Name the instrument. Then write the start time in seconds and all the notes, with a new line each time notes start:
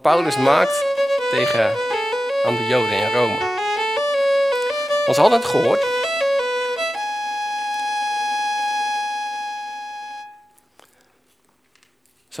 fiddle
0.09 F#4
0.26 G#4
0.45 B4
0.64 D5
0.81 C#5
0.96 C#5
1.08 C#5
1.19 B4
1.38 D5
1.54 D5
1.58 C#5
1.75 B4
1.90 G#4 A4
2.12 B4
2.29 C#5
2.48 A4
3.41 F#4
3.58 G#4
3.78 A4
3.96 D5
4.13 C#5
4.52 B4
4.70 D5
4.89 D5
5.07 C#5
5.26 B4
5.46 B4
5.65 C#5
5.83 B4
6.04 E5
6.20 C#5
6.39 B4
6.77 E5
6.96 G#5